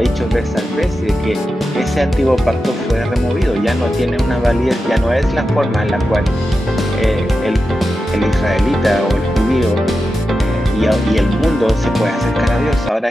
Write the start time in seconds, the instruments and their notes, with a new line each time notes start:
0.04 fingered electric bass D2, ambient pad D3 D4 F#4 A4, grand piano F#3 A3 D4 A4, clean electric guitar D4, kick, closed hi-hat
0.20 muted clean electric guitar stroke
0.31 fingered electric bass D2, grand piano F#3 A3 D4 A4, clean electric guitar C#4, kick, closed hi-hat
0.57 snare, closed hi-hat
0.71 grand piano F#3 A3 D4 A4
0.83 fingered electric bass E2, clean electric guitar B3, kick, closed hi-hat
1.08 fingered electric bass D2, grand piano F#3 A3 D4 A4, kick, closed hi-hat
1.24 clean electric guitar A3
1.34 grand piano F#3 A3 D4 G#4, muted clean electric guitar stroke, closed hi-hat
1.49 clean electric guitar F#3
1.61 fingered electric bass D3, snare, closed hi-hat
1.74 grand piano F#3 A3 D4 F#4, clean electric guitar A3
1.86 fingered electric bass D2, muted clean electric guitar stroke, closed hi-hat
2.01 fingered electric bass D2, clean electric guitar F#3
2.12 ambient pad E3 E4 G#4 B4, grand piano G#3 B3 E4 B4, kick, closed hi-hat
2.27 muted clean electric guitar stroke
2.38 fingered electric bass E2, grand piano G#3 B3 E4 F#4, clean electric guitar G#3, kick, closed hi-hat
2.53 clean electric guitar B3
2.65 clean electric guitar G#3, snare, closed hi-hat
2.79 grand piano G#3 B3 E4 B4
2.90 fingered electric bass G#2, muted clean electric guitar stroke, kick, closed hi-hat
3.05 clean electric guitar G#3
3.15 fingered electric bass F#2, grand piano G#3 B3 E4 B4, kick, closed hi-hat
3.31 clean electric guitar B3
3.41 grand piano G#3 B3 E4 B4, muted clean electric guitar stroke, kick, closed hi-hat
3.56 clean electric guitar G#3
3.67 fingered electric bass E2, clean electric guitar B3, snare, closed hi-hat
3.81 grand piano G#3 B3 E4 G#4, muted clean electric guitar stroke
3.93 fingered electric bass A1, closed hi-hat
4.08 clean electric guitar C#4
4.19 fingered electric bass C2, ambient pad C3 G3 A#3 E4, grand piano G3 C4 E4 A#4, clean electric guitar C4, kick, closed hi-hat
4.35 muted clean electric guitar stroke
4.45 fingered electric bass C2, grand piano G3 C4 E4 A#4, clean electric guitar C4, kick, closed hi-hat
4.71 snare, closed hi-hat
4.84 grand piano G3 C4 E4 A#4
4.96 fingered electric bass E2, clean electric guitar A#3, kick, closed hi-hat
5.23 fingered electric bass C2, grand piano G3 C4 E4 A#4, kick, high tom
5.38 clean electric guitar A3
5.48 grand piano G3 C4 E4 A4, muted clean electric guitar stroke, mid tom
5.63 clean electric guitar G3
5.74 fingered electric bass C3, mid tom
5.88 grand piano G3 C4 E4 A#4, clean electric guitar A3, mid tom
6.00 fingered electric bass C2, muted clean electric guitar stroke, floor tom
6.15 fingered electric bass G1, clean electric guitar G3, floor tom
6.26 fingered electric bass F1, clean electric guitar F3, ambient pad F3 C4 G4 A4, grand piano A3 C4 F4 G4 C5, kick, crash
6.41 muted clean electric guitar stroke
6.52 clean electric guitar G3, kick, closed hi-hat
6.66 fingered electric bass A1, grand piano A3 C4 F4 G4 C5
6.78 fingered electric bass G1, snare, closed hi-hat, tambourine
6.93 clean electric guitar G3
7.04 fingered electric bass F1, grand piano A3 C4 F4 G4 C5, muted clean electric guitar stroke, kick, closed hi-hat
7.19 clean electric guitar F3
7.30 horn section F3 A3 C4 A4, clean electric guitar G3, grand piano A3 C4 F4 G4 C5, kick, closed hi-hat
7.55 fingered electric bass F1, muted clean electric guitar stroke, kick, closed hi-hat
7.69 clean electric guitar F3, grand piano A3 C4 F4 G4 C5
7.81 fingered electric bass F2, clean electric guitar F3, snare, closed hi-hat, tambourine
8.07 fingered electric bass F1, muted clean electric guitar stroke, closed hi-hat
8.21 fingered electric bass G1, clean electric guitar G3, grand piano A3 C4 F4 G4 C5
8.33 fingered electric bass F1, clean electric guitar F3, grand piano A3 C4 F4 G4 C5, kick, closed hi-hat
8.59 muted clean electric guitar stroke, kick, closed hi-hat
8.72 fingered electric bass F1, grand piano A3 C4 F4 G4 C5, clean electric guitar A3
8.85 muted clean electric guitar stroke, snare, closed hi-hat, tambourine
9.10 fingered electric bass F1, clean electric guitar G3, grand piano A3 C4 F4 G4 C5, kick, closed hi-hat
9.25 clean electric guitar F3
9.35 grand piano A3 C4 F4 G4 C5, clean electric guitar A3, kick, closed hi-hat
9.51 fingered electric bass F1, muted clean electric guitar stroke
9.62 fingered electric bass F2, closed hi-hat
9.76 clean electric guitar G3, grand piano A3 C4 F4 G4 D5
9.88 fingered electric bass F1, clean electric guitar G3, snare, closed hi-hat, tambourine
10.14 fingered electric bass A1, muted clean electric guitar stroke, closed hi-hat
10.28 grand piano A3 C4 F4 G4 C5, clean electric guitar A3
10.40 fingered electric bass A#1, grand piano A#3 C4 D4 F4 C5, ambient pad A#3 D4, clean electric guitar A#3, kick, closed hi-hat
10.55 muted clean electric guitar stroke
10.66 clean electric guitar G3, kick, closed hi-hat
10.80 fingered electric bass D2, grand piano A#3 C4 D4 F4 D5
10.92 fingered electric bass C2, snare, closed hi-hat, tambourine
11.07 clean electric guitar G3
11.17 fingered electric bass A#1, grand piano A#3 C4 D4 F4 C5, muted clean electric guitar stroke, kick, closed hi-hat
11.32 clean electric guitar F3
11.43 horn section F3 A#3 D4 A#4, clean electric guitar G3, grand piano A#3 C4 D4 F4 C5, kick, closed hi-hat
11.69 fingered electric bass A#1, muted clean electric guitar stroke, kick, closed hi-hat
11.84 clean electric guitar F3, grand piano A#3 C4 D4 F4 A#4
11.95 fingered electric bass A#2, clean electric guitar F3, snare, closed hi-hat, tambourine
12.21 fingered electric bass A#1, muted clean electric guitar stroke, closed hi-hat
12.35 fingered electric bass A1, clean electric guitar G3, grand piano A#3 C4 D4 F4 C5
12.47 fingered electric bass A#1, grand piano A#3 C4 D4 F4 C5, clean electric guitar A#3, kick, closed hi-hat
12.73 muted clean electric guitar stroke, kick, closed hi-hat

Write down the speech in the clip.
dicho veces veces, que ese antiguo pacto fue removido, ya no tiene una validez, ya no es la forma en la cual el, el, israelita o el judío eh, y, el mundo se puede acercar a Dios. Ahora